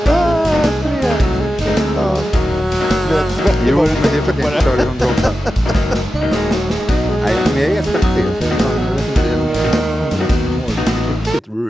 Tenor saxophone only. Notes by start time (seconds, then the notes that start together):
0.06 D#4
0.25 G#3
0.46 F#3
0.65 G#3
0.82 D#4
1.03 G#3
1.23 F#3
1.40 G#3
1.61 D#4
1.79 G#3
2.00 F#3
2.17 G#3
2.37 F#3
6.15 D#4
6.35 G#3
6.53 F#3
6.72 G#3
6.90 D#4
7.09 G#3
7.29 F#3
7.48 G#3
7.67 D#4
7.86 G#3
8.03 F#3
8.24 G#3
8.41 D#4
8.58 G#3
8.78 F#3
8.97 G#3
9.17 D#3
11.27 A#4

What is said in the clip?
Ah, tre. Fy fan. Blir jag svettig Jo, bara men du det är för tänker att jag på inte det? kör i 108. Nej, men jag är svettig. Alltså, jag, fan, jag vet inte om jag är helt hundra. Mår riktigt...